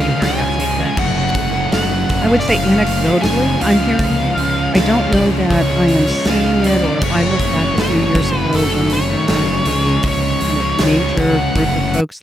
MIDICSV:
0, 0, Header, 1, 5, 480
1, 0, Start_track
1, 0, Key_signature, 3, "minor"
1, 0, Tempo, 755668
1, 622, Time_signature, 4, 2, 24, 8
1, 7634, End_track
2, 0, Start_track
2, 0, Title_t, "Lead electric guitar"
2, 0, Program_c, 0, 29
2, 0, Note_on_c, 0, 77, 108
2, 144, Note_off_c, 0, 77, 0
2, 149, Note_on_c, 0, 80, 105
2, 626, Note_off_c, 0, 80, 0
2, 628, Note_on_c, 0, 78, 103
2, 1093, Note_off_c, 0, 78, 0
2, 1101, Note_on_c, 0, 78, 103
2, 1412, Note_off_c, 0, 78, 0
2, 1412, Note_on_c, 0, 77, 103
2, 1522, Note_on_c, 0, 74, 73
2, 1549, Note_off_c, 0, 77, 0
2, 1573, Note_off_c, 0, 74, 0
2, 1580, Note_on_c, 0, 77, 102
2, 2043, Note_off_c, 0, 77, 0
2, 2046, Note_on_c, 0, 80, 115
2, 2294, Note_off_c, 0, 80, 0
2, 2297, Note_on_c, 0, 77, 95
2, 2992, Note_off_c, 0, 77, 0
2, 3025, Note_on_c, 0, 77, 94
2, 3264, Note_on_c, 0, 74, 95
2, 3269, Note_off_c, 0, 77, 0
2, 3328, Note_off_c, 0, 74, 0
2, 3512, Note_on_c, 0, 73, 95
2, 3999, Note_off_c, 0, 73, 0
2, 4000, Note_on_c, 0, 77, 94
2, 4213, Note_off_c, 0, 77, 0
2, 4237, Note_on_c, 0, 74, 92
2, 4465, Note_off_c, 0, 74, 0
2, 4467, Note_on_c, 0, 73, 104
2, 4950, Note_off_c, 0, 73, 0
2, 4957, Note_on_c, 0, 73, 92
2, 5313, Note_off_c, 0, 73, 0
2, 5313, Note_on_c, 0, 71, 92
2, 5433, Note_on_c, 0, 69, 92
2, 5442, Note_off_c, 0, 71, 0
2, 5671, Note_on_c, 0, 73, 106
2, 5673, Note_off_c, 0, 69, 0
2, 6394, Note_off_c, 0, 73, 0
2, 6402, Note_on_c, 0, 73, 88
2, 6873, Note_off_c, 0, 73, 0
2, 6881, Note_on_c, 0, 73, 80
2, 7114, Note_on_c, 0, 78, 77
2, 7118, Note_off_c, 0, 73, 0
2, 7634, Note_off_c, 0, 78, 0
2, 7634, End_track
3, 0, Start_track
3, 0, Title_t, "Distorted electric guitar"
3, 0, Program_c, 1, 30
3, 14, Note_on_c, 1, 61, 81
3, 25, Note_on_c, 1, 56, 73
3, 31, Note_on_c, 1, 53, 56
3, 130, Note_off_c, 1, 53, 0
3, 131, Note_on_c, 1, 49, 85
3, 136, Note_off_c, 1, 56, 0
3, 138, Note_on_c, 1, 53, 87
3, 144, Note_off_c, 1, 61, 0
3, 144, Note_on_c, 1, 56, 88
3, 146, Note_on_c, 1, 61, 104
3, 367, Note_off_c, 1, 49, 0
3, 375, Note_on_c, 1, 49, 72
3, 377, Note_off_c, 1, 53, 0
3, 382, Note_off_c, 1, 56, 0
3, 384, Note_on_c, 1, 53, 74
3, 390, Note_on_c, 1, 56, 78
3, 391, Note_off_c, 1, 61, 0
3, 394, Note_on_c, 1, 61, 75
3, 494, Note_off_c, 1, 61, 0
3, 497, Note_on_c, 1, 61, 74
3, 501, Note_off_c, 1, 56, 0
3, 509, Note_on_c, 1, 56, 66
3, 511, Note_off_c, 1, 53, 0
3, 518, Note_on_c, 1, 53, 62
3, 604, Note_off_c, 1, 49, 0
3, 611, Note_off_c, 1, 56, 0
3, 616, Note_off_c, 1, 53, 0
3, 618, Note_on_c, 1, 42, 80
3, 623, Note_on_c, 1, 49, 85
3, 628, Note_on_c, 1, 54, 107
3, 632, Note_on_c, 1, 57, 85
3, 634, Note_off_c, 1, 61, 0
3, 636, Note_on_c, 1, 61, 93
3, 844, Note_off_c, 1, 49, 0
3, 852, Note_on_c, 1, 49, 69
3, 853, Note_off_c, 1, 54, 0
3, 856, Note_off_c, 1, 57, 0
3, 861, Note_on_c, 1, 54, 76
3, 864, Note_on_c, 1, 57, 62
3, 869, Note_off_c, 1, 61, 0
3, 872, Note_on_c, 1, 61, 69
3, 974, Note_off_c, 1, 61, 0
3, 977, Note_on_c, 1, 61, 71
3, 979, Note_off_c, 1, 57, 0
3, 987, Note_on_c, 1, 57, 64
3, 990, Note_off_c, 1, 54, 0
3, 997, Note_on_c, 1, 54, 65
3, 1088, Note_off_c, 1, 42, 0
3, 1094, Note_off_c, 1, 49, 0
3, 1096, Note_on_c, 1, 42, 97
3, 1098, Note_off_c, 1, 54, 0
3, 1101, Note_on_c, 1, 49, 104
3, 1104, Note_off_c, 1, 57, 0
3, 1106, Note_on_c, 1, 54, 95
3, 1112, Note_on_c, 1, 57, 121
3, 1115, Note_off_c, 1, 61, 0
3, 1118, Note_on_c, 1, 61, 116
3, 1215, Note_off_c, 1, 61, 0
3, 1218, Note_on_c, 1, 61, 78
3, 1221, Note_off_c, 1, 57, 0
3, 1228, Note_off_c, 1, 54, 0
3, 1228, Note_on_c, 1, 57, 72
3, 1236, Note_on_c, 1, 54, 67
3, 1327, Note_off_c, 1, 49, 0
3, 1335, Note_on_c, 1, 49, 78
3, 1337, Note_off_c, 1, 54, 0
3, 1344, Note_off_c, 1, 57, 0
3, 1345, Note_on_c, 1, 54, 96
3, 1351, Note_on_c, 1, 57, 82
3, 1356, Note_off_c, 1, 61, 0
3, 1358, Note_on_c, 1, 61, 87
3, 1448, Note_off_c, 1, 61, 0
3, 1451, Note_on_c, 1, 61, 88
3, 1458, Note_off_c, 1, 42, 0
3, 1458, Note_off_c, 1, 57, 0
3, 1464, Note_off_c, 1, 54, 0
3, 1465, Note_on_c, 1, 57, 70
3, 1472, Note_on_c, 1, 54, 71
3, 1694, Note_off_c, 1, 61, 0
3, 1696, Note_on_c, 1, 61, 73
3, 1697, Note_off_c, 1, 49, 0
3, 1700, Note_off_c, 1, 57, 0
3, 1708, Note_off_c, 1, 54, 0
3, 1708, Note_on_c, 1, 57, 78
3, 1716, Note_on_c, 1, 54, 64
3, 1930, Note_off_c, 1, 61, 0
3, 1932, Note_on_c, 1, 61, 69
3, 1937, Note_off_c, 1, 57, 0
3, 1943, Note_off_c, 1, 54, 0
3, 1945, Note_on_c, 1, 57, 77
3, 1951, Note_on_c, 1, 54, 59
3, 2056, Note_on_c, 1, 42, 89
3, 2059, Note_off_c, 1, 54, 0
3, 2061, Note_on_c, 1, 49, 102
3, 2063, Note_off_c, 1, 57, 0
3, 2067, Note_on_c, 1, 54, 103
3, 2071, Note_on_c, 1, 57, 88
3, 2072, Note_off_c, 1, 61, 0
3, 2074, Note_on_c, 1, 61, 110
3, 2283, Note_off_c, 1, 42, 0
3, 2286, Note_off_c, 1, 49, 0
3, 2289, Note_off_c, 1, 54, 0
3, 2291, Note_off_c, 1, 57, 0
3, 2297, Note_on_c, 1, 49, 86
3, 2307, Note_on_c, 1, 53, 98
3, 2315, Note_on_c, 1, 56, 99
3, 2318, Note_off_c, 1, 61, 0
3, 2320, Note_on_c, 1, 61, 92
3, 2417, Note_off_c, 1, 61, 0
3, 2419, Note_on_c, 1, 61, 67
3, 2422, Note_off_c, 1, 56, 0
3, 2429, Note_on_c, 1, 56, 76
3, 2433, Note_off_c, 1, 53, 0
3, 2441, Note_on_c, 1, 53, 61
3, 2535, Note_off_c, 1, 49, 0
3, 2543, Note_on_c, 1, 49, 77
3, 2546, Note_off_c, 1, 53, 0
3, 2548, Note_off_c, 1, 56, 0
3, 2553, Note_on_c, 1, 53, 88
3, 2556, Note_on_c, 1, 56, 95
3, 2562, Note_off_c, 1, 61, 0
3, 2564, Note_on_c, 1, 61, 101
3, 2774, Note_off_c, 1, 49, 0
3, 2781, Note_off_c, 1, 53, 0
3, 2781, Note_on_c, 1, 49, 67
3, 2788, Note_off_c, 1, 56, 0
3, 2789, Note_on_c, 1, 53, 80
3, 2796, Note_on_c, 1, 56, 69
3, 2799, Note_off_c, 1, 61, 0
3, 2802, Note_on_c, 1, 61, 73
3, 2900, Note_off_c, 1, 61, 0
3, 2902, Note_on_c, 1, 61, 86
3, 2904, Note_off_c, 1, 56, 0
3, 2911, Note_on_c, 1, 56, 76
3, 2915, Note_off_c, 1, 53, 0
3, 2922, Note_on_c, 1, 53, 71
3, 3010, Note_off_c, 1, 49, 0
3, 3015, Note_off_c, 1, 53, 0
3, 3018, Note_on_c, 1, 49, 97
3, 3022, Note_on_c, 1, 53, 101
3, 3025, Note_off_c, 1, 56, 0
3, 3033, Note_off_c, 1, 61, 0
3, 3033, Note_on_c, 1, 56, 103
3, 3036, Note_on_c, 1, 61, 117
3, 3138, Note_off_c, 1, 61, 0
3, 3140, Note_off_c, 1, 56, 0
3, 3140, Note_on_c, 1, 61, 81
3, 3147, Note_on_c, 1, 56, 75
3, 3154, Note_off_c, 1, 53, 0
3, 3162, Note_on_c, 1, 53, 60
3, 3244, Note_off_c, 1, 49, 0
3, 3251, Note_on_c, 1, 49, 76
3, 3255, Note_off_c, 1, 53, 0
3, 3261, Note_off_c, 1, 56, 0
3, 3262, Note_on_c, 1, 53, 94
3, 3269, Note_on_c, 1, 56, 102
3, 3270, Note_off_c, 1, 61, 0
3, 3273, Note_on_c, 1, 61, 91
3, 3369, Note_off_c, 1, 61, 0
3, 3371, Note_on_c, 1, 61, 76
3, 3376, Note_off_c, 1, 56, 0
3, 3384, Note_on_c, 1, 56, 70
3, 3387, Note_off_c, 1, 53, 0
3, 3395, Note_on_c, 1, 53, 68
3, 3607, Note_off_c, 1, 61, 0
3, 3609, Note_on_c, 1, 61, 64
3, 3611, Note_off_c, 1, 56, 0
3, 3615, Note_off_c, 1, 49, 0
3, 3619, Note_on_c, 1, 56, 72
3, 3623, Note_off_c, 1, 53, 0
3, 3630, Note_on_c, 1, 53, 73
3, 3846, Note_off_c, 1, 61, 0
3, 3848, Note_on_c, 1, 61, 75
3, 3852, Note_off_c, 1, 56, 0
3, 3860, Note_on_c, 1, 56, 67
3, 3862, Note_off_c, 1, 53, 0
3, 3870, Note_on_c, 1, 53, 60
3, 3975, Note_on_c, 1, 49, 87
3, 3978, Note_off_c, 1, 53, 0
3, 3984, Note_off_c, 1, 56, 0
3, 3985, Note_on_c, 1, 53, 89
3, 3991, Note_off_c, 1, 61, 0
3, 3992, Note_on_c, 1, 56, 93
3, 3994, Note_on_c, 1, 61, 106
3, 4209, Note_off_c, 1, 49, 0
3, 4213, Note_off_c, 1, 53, 0
3, 4217, Note_on_c, 1, 49, 64
3, 4221, Note_off_c, 1, 56, 0
3, 4221, Note_on_c, 1, 53, 78
3, 4229, Note_on_c, 1, 56, 83
3, 4233, Note_off_c, 1, 61, 0
3, 4235, Note_on_c, 1, 61, 69
3, 4337, Note_off_c, 1, 61, 0
3, 4340, Note_on_c, 1, 61, 67
3, 4342, Note_off_c, 1, 56, 0
3, 4348, Note_off_c, 1, 53, 0
3, 4349, Note_on_c, 1, 56, 75
3, 4356, Note_on_c, 1, 53, 66
3, 4443, Note_off_c, 1, 49, 0
3, 4449, Note_off_c, 1, 56, 0
3, 4453, Note_off_c, 1, 53, 0
3, 4458, Note_on_c, 1, 42, 96
3, 4463, Note_on_c, 1, 49, 101
3, 4471, Note_on_c, 1, 54, 93
3, 4471, Note_on_c, 1, 57, 99
3, 4477, Note_off_c, 1, 61, 0
3, 4480, Note_on_c, 1, 61, 93
3, 4684, Note_off_c, 1, 49, 0
3, 4692, Note_on_c, 1, 49, 66
3, 4693, Note_off_c, 1, 54, 0
3, 4700, Note_off_c, 1, 57, 0
3, 4701, Note_on_c, 1, 54, 70
3, 4708, Note_on_c, 1, 57, 63
3, 4711, Note_off_c, 1, 61, 0
3, 4713, Note_on_c, 1, 61, 87
3, 4811, Note_off_c, 1, 61, 0
3, 4814, Note_on_c, 1, 61, 85
3, 4816, Note_off_c, 1, 57, 0
3, 4824, Note_off_c, 1, 54, 0
3, 4824, Note_on_c, 1, 57, 69
3, 4832, Note_on_c, 1, 54, 71
3, 4922, Note_off_c, 1, 42, 0
3, 4927, Note_off_c, 1, 49, 0
3, 4929, Note_on_c, 1, 42, 100
3, 4932, Note_off_c, 1, 54, 0
3, 4934, Note_off_c, 1, 57, 0
3, 4934, Note_on_c, 1, 49, 111
3, 4940, Note_on_c, 1, 54, 113
3, 4942, Note_on_c, 1, 57, 109
3, 4944, Note_off_c, 1, 61, 0
3, 4946, Note_on_c, 1, 61, 117
3, 5044, Note_off_c, 1, 61, 0
3, 5047, Note_on_c, 1, 61, 87
3, 5051, Note_off_c, 1, 57, 0
3, 5058, Note_off_c, 1, 54, 0
3, 5059, Note_on_c, 1, 57, 75
3, 5066, Note_on_c, 1, 54, 71
3, 5158, Note_off_c, 1, 49, 0
3, 5164, Note_off_c, 1, 54, 0
3, 5165, Note_on_c, 1, 49, 80
3, 5171, Note_off_c, 1, 57, 0
3, 5171, Note_on_c, 1, 54, 80
3, 5179, Note_on_c, 1, 57, 98
3, 5185, Note_off_c, 1, 61, 0
3, 5188, Note_on_c, 1, 61, 100
3, 5287, Note_off_c, 1, 61, 0
3, 5290, Note_on_c, 1, 61, 86
3, 5291, Note_off_c, 1, 57, 0
3, 5294, Note_off_c, 1, 42, 0
3, 5299, Note_on_c, 1, 57, 78
3, 5300, Note_off_c, 1, 54, 0
3, 5308, Note_on_c, 1, 54, 67
3, 5518, Note_off_c, 1, 61, 0
3, 5520, Note_on_c, 1, 61, 84
3, 5524, Note_off_c, 1, 57, 0
3, 5530, Note_off_c, 1, 54, 0
3, 5532, Note_off_c, 1, 49, 0
3, 5532, Note_on_c, 1, 57, 67
3, 5538, Note_on_c, 1, 54, 66
3, 5761, Note_off_c, 1, 61, 0
3, 5763, Note_on_c, 1, 61, 69
3, 5768, Note_off_c, 1, 57, 0
3, 5775, Note_on_c, 1, 57, 69
3, 5780, Note_off_c, 1, 54, 0
3, 5788, Note_on_c, 1, 54, 53
3, 5890, Note_on_c, 1, 42, 104
3, 5895, Note_off_c, 1, 54, 0
3, 5898, Note_off_c, 1, 57, 0
3, 5899, Note_on_c, 1, 49, 105
3, 5903, Note_on_c, 1, 54, 101
3, 5906, Note_on_c, 1, 57, 102
3, 5908, Note_off_c, 1, 61, 0
3, 5910, Note_on_c, 1, 61, 110
3, 6118, Note_off_c, 1, 49, 0
3, 6120, Note_off_c, 1, 42, 0
3, 6125, Note_on_c, 1, 49, 80
3, 6127, Note_off_c, 1, 54, 0
3, 6128, Note_off_c, 1, 57, 0
3, 6132, Note_on_c, 1, 53, 99
3, 6142, Note_on_c, 1, 56, 89
3, 6145, Note_off_c, 1, 61, 0
3, 6147, Note_on_c, 1, 61, 106
3, 6240, Note_off_c, 1, 61, 0
3, 6247, Note_on_c, 1, 61, 81
3, 6252, Note_off_c, 1, 56, 0
3, 6258, Note_off_c, 1, 53, 0
3, 6260, Note_on_c, 1, 56, 73
3, 6265, Note_on_c, 1, 53, 59
3, 6364, Note_off_c, 1, 49, 0
3, 6368, Note_off_c, 1, 53, 0
3, 6371, Note_on_c, 1, 49, 86
3, 6375, Note_off_c, 1, 56, 0
3, 6376, Note_on_c, 1, 53, 83
3, 6383, Note_off_c, 1, 61, 0
3, 6383, Note_on_c, 1, 56, 96
3, 6390, Note_on_c, 1, 61, 90
3, 6600, Note_off_c, 1, 49, 0
3, 6608, Note_off_c, 1, 53, 0
3, 6608, Note_on_c, 1, 49, 69
3, 6615, Note_off_c, 1, 56, 0
3, 6616, Note_on_c, 1, 53, 73
3, 6622, Note_off_c, 1, 61, 0
3, 6623, Note_on_c, 1, 56, 73
3, 6629, Note_on_c, 1, 61, 74
3, 6724, Note_off_c, 1, 61, 0
3, 6732, Note_on_c, 1, 61, 78
3, 6736, Note_off_c, 1, 56, 0
3, 6739, Note_off_c, 1, 53, 0
3, 6743, Note_on_c, 1, 56, 75
3, 6747, Note_on_c, 1, 53, 57
3, 6843, Note_off_c, 1, 49, 0
3, 6851, Note_on_c, 1, 49, 97
3, 6855, Note_off_c, 1, 53, 0
3, 6857, Note_off_c, 1, 56, 0
3, 6862, Note_on_c, 1, 53, 96
3, 6864, Note_off_c, 1, 61, 0
3, 6865, Note_on_c, 1, 56, 103
3, 6872, Note_on_c, 1, 61, 111
3, 6967, Note_off_c, 1, 61, 0
3, 6975, Note_on_c, 1, 61, 85
3, 6978, Note_off_c, 1, 56, 0
3, 6985, Note_on_c, 1, 56, 69
3, 6988, Note_off_c, 1, 53, 0
3, 6996, Note_on_c, 1, 53, 64
3, 7080, Note_off_c, 1, 49, 0
3, 7086, Note_off_c, 1, 53, 0
3, 7088, Note_on_c, 1, 49, 85
3, 7093, Note_on_c, 1, 53, 87
3, 7097, Note_off_c, 1, 56, 0
3, 7101, Note_off_c, 1, 61, 0
3, 7104, Note_on_c, 1, 56, 100
3, 7109, Note_on_c, 1, 61, 97
3, 7202, Note_off_c, 1, 61, 0
3, 7210, Note_on_c, 1, 61, 79
3, 7213, Note_off_c, 1, 56, 0
3, 7219, Note_off_c, 1, 53, 0
3, 7221, Note_on_c, 1, 56, 72
3, 7226, Note_on_c, 1, 53, 64
3, 7320, Note_off_c, 1, 49, 0
3, 7321, Note_off_c, 1, 61, 0
3, 7327, Note_off_c, 1, 56, 0
3, 7329, Note_off_c, 1, 53, 0
3, 7336, Note_on_c, 1, 42, 89
3, 7342, Note_on_c, 1, 49, 96
3, 7346, Note_on_c, 1, 54, 99
3, 7349, Note_on_c, 1, 57, 101
3, 7355, Note_on_c, 1, 61, 106
3, 7451, Note_off_c, 1, 61, 0
3, 7459, Note_on_c, 1, 61, 76
3, 7460, Note_off_c, 1, 57, 0
3, 7467, Note_on_c, 1, 57, 64
3, 7469, Note_off_c, 1, 54, 0
3, 7477, Note_on_c, 1, 54, 64
3, 7634, Note_off_c, 1, 42, 0
3, 7634, Note_off_c, 1, 49, 0
3, 7634, Note_off_c, 1, 54, 0
3, 7634, Note_off_c, 1, 57, 0
3, 7634, Note_off_c, 1, 61, 0
3, 7634, End_track
4, 0, Start_track
4, 0, Title_t, "Picked electric bass"
4, 0, Program_c, 2, 34
4, 139, Note_on_c, 2, 37, 94
4, 528, Note_off_c, 2, 37, 0
4, 619, Note_on_c, 2, 30, 108
4, 814, Note_off_c, 2, 30, 0
4, 854, Note_on_c, 2, 30, 89
4, 1051, Note_off_c, 2, 30, 0
4, 1099, Note_on_c, 2, 30, 92
4, 1294, Note_off_c, 2, 30, 0
4, 1334, Note_on_c, 2, 30, 88
4, 1530, Note_off_c, 2, 30, 0
4, 1579, Note_on_c, 2, 30, 100
4, 1967, Note_off_c, 2, 30, 0
4, 2062, Note_on_c, 2, 30, 94
4, 2255, Note_off_c, 2, 30, 0
4, 2301, Note_on_c, 2, 37, 98
4, 2494, Note_off_c, 2, 37, 0
4, 2533, Note_on_c, 2, 37, 98
4, 2730, Note_off_c, 2, 37, 0
4, 2774, Note_on_c, 2, 37, 92
4, 2970, Note_off_c, 2, 37, 0
4, 3019, Note_on_c, 2, 37, 94
4, 3213, Note_off_c, 2, 37, 0
4, 3257, Note_on_c, 2, 37, 83
4, 3452, Note_off_c, 2, 37, 0
4, 3494, Note_on_c, 2, 37, 108
4, 3884, Note_off_c, 2, 37, 0
4, 3977, Note_on_c, 2, 37, 102
4, 4365, Note_off_c, 2, 37, 0
4, 4457, Note_on_c, 2, 30, 97
4, 4652, Note_off_c, 2, 30, 0
4, 4698, Note_on_c, 2, 30, 93
4, 4892, Note_off_c, 2, 30, 0
4, 4933, Note_on_c, 2, 30, 98
4, 5129, Note_off_c, 2, 30, 0
4, 5173, Note_on_c, 2, 30, 94
4, 5369, Note_off_c, 2, 30, 0
4, 5424, Note_on_c, 2, 30, 95
4, 5810, Note_off_c, 2, 30, 0
4, 5905, Note_on_c, 2, 30, 106
4, 6096, Note_off_c, 2, 30, 0
4, 6133, Note_on_c, 2, 37, 81
4, 6329, Note_off_c, 2, 37, 0
4, 6375, Note_on_c, 2, 37, 103
4, 6571, Note_off_c, 2, 37, 0
4, 6619, Note_on_c, 2, 37, 85
4, 6813, Note_off_c, 2, 37, 0
4, 6859, Note_on_c, 2, 37, 84
4, 7054, Note_off_c, 2, 37, 0
4, 7097, Note_on_c, 2, 37, 85
4, 7293, Note_off_c, 2, 37, 0
4, 7339, Note_on_c, 2, 30, 99
4, 7634, Note_off_c, 2, 30, 0
4, 7634, End_track
5, 0, Start_track
5, 0, Title_t, "Drums"
5, 139, Note_on_c, 9, 46, 86
5, 142, Note_on_c, 9, 38, 109
5, 203, Note_off_c, 9, 46, 0
5, 205, Note_off_c, 9, 38, 0
5, 380, Note_on_c, 9, 46, 68
5, 443, Note_off_c, 9, 46, 0
5, 617, Note_on_c, 9, 49, 104
5, 618, Note_on_c, 9, 36, 117
5, 680, Note_off_c, 9, 49, 0
5, 682, Note_off_c, 9, 36, 0
5, 857, Note_on_c, 9, 36, 88
5, 857, Note_on_c, 9, 46, 61
5, 920, Note_off_c, 9, 46, 0
5, 921, Note_off_c, 9, 36, 0
5, 1095, Note_on_c, 9, 46, 82
5, 1097, Note_on_c, 9, 38, 127
5, 1158, Note_off_c, 9, 46, 0
5, 1161, Note_off_c, 9, 38, 0
5, 1331, Note_on_c, 9, 46, 71
5, 1334, Note_on_c, 9, 36, 93
5, 1394, Note_off_c, 9, 46, 0
5, 1398, Note_off_c, 9, 36, 0
5, 1574, Note_on_c, 9, 46, 85
5, 1637, Note_off_c, 9, 46, 0
5, 1820, Note_on_c, 9, 46, 72
5, 1884, Note_off_c, 9, 46, 0
5, 2055, Note_on_c, 9, 46, 95
5, 2057, Note_on_c, 9, 38, 127
5, 2118, Note_off_c, 9, 46, 0
5, 2121, Note_off_c, 9, 38, 0
5, 2295, Note_on_c, 9, 46, 63
5, 2358, Note_off_c, 9, 46, 0
5, 2535, Note_on_c, 9, 46, 90
5, 2536, Note_on_c, 9, 36, 120
5, 2599, Note_off_c, 9, 36, 0
5, 2599, Note_off_c, 9, 46, 0
5, 2780, Note_on_c, 9, 46, 57
5, 2843, Note_off_c, 9, 46, 0
5, 3017, Note_on_c, 9, 46, 93
5, 3019, Note_on_c, 9, 38, 120
5, 3080, Note_off_c, 9, 46, 0
5, 3083, Note_off_c, 9, 38, 0
5, 3256, Note_on_c, 9, 36, 99
5, 3256, Note_on_c, 9, 46, 74
5, 3320, Note_off_c, 9, 36, 0
5, 3320, Note_off_c, 9, 46, 0
5, 3497, Note_on_c, 9, 36, 82
5, 3498, Note_on_c, 9, 46, 77
5, 3560, Note_off_c, 9, 36, 0
5, 3562, Note_off_c, 9, 46, 0
5, 3737, Note_on_c, 9, 46, 55
5, 3800, Note_off_c, 9, 46, 0
5, 3972, Note_on_c, 9, 46, 90
5, 3974, Note_on_c, 9, 38, 127
5, 4035, Note_off_c, 9, 46, 0
5, 4038, Note_off_c, 9, 38, 0
5, 4219, Note_on_c, 9, 46, 64
5, 4282, Note_off_c, 9, 46, 0
5, 4457, Note_on_c, 9, 49, 111
5, 4458, Note_on_c, 9, 36, 115
5, 4521, Note_off_c, 9, 36, 0
5, 4521, Note_off_c, 9, 49, 0
5, 4698, Note_on_c, 9, 36, 86
5, 4702, Note_on_c, 9, 46, 70
5, 4761, Note_off_c, 9, 36, 0
5, 4766, Note_off_c, 9, 46, 0
5, 4940, Note_on_c, 9, 46, 85
5, 4943, Note_on_c, 9, 38, 121
5, 5004, Note_off_c, 9, 46, 0
5, 5006, Note_off_c, 9, 38, 0
5, 5178, Note_on_c, 9, 36, 97
5, 5182, Note_on_c, 9, 46, 64
5, 5241, Note_off_c, 9, 36, 0
5, 5245, Note_off_c, 9, 46, 0
5, 5417, Note_on_c, 9, 46, 82
5, 5480, Note_off_c, 9, 46, 0
5, 5652, Note_on_c, 9, 46, 66
5, 5716, Note_off_c, 9, 46, 0
5, 5895, Note_on_c, 9, 46, 96
5, 5897, Note_on_c, 9, 38, 125
5, 5958, Note_off_c, 9, 46, 0
5, 5961, Note_off_c, 9, 38, 0
5, 6133, Note_on_c, 9, 46, 67
5, 6196, Note_off_c, 9, 46, 0
5, 6371, Note_on_c, 9, 46, 88
5, 6376, Note_on_c, 9, 36, 114
5, 6434, Note_off_c, 9, 46, 0
5, 6439, Note_off_c, 9, 36, 0
5, 6611, Note_on_c, 9, 46, 67
5, 6674, Note_off_c, 9, 46, 0
5, 6852, Note_on_c, 9, 46, 97
5, 6854, Note_on_c, 9, 38, 127
5, 6915, Note_off_c, 9, 46, 0
5, 6918, Note_off_c, 9, 38, 0
5, 7098, Note_on_c, 9, 36, 97
5, 7098, Note_on_c, 9, 46, 64
5, 7161, Note_off_c, 9, 46, 0
5, 7162, Note_off_c, 9, 36, 0
5, 7339, Note_on_c, 9, 46, 85
5, 7340, Note_on_c, 9, 36, 98
5, 7403, Note_off_c, 9, 46, 0
5, 7404, Note_off_c, 9, 36, 0
5, 7582, Note_on_c, 9, 46, 63
5, 7634, Note_off_c, 9, 46, 0
5, 7634, End_track
0, 0, End_of_file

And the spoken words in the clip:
you hearing that same thing I would say anecdotally, I'm hearing it. I don't know that I am seeing it, or if I look back a few years ago when we had a kind of major group of folks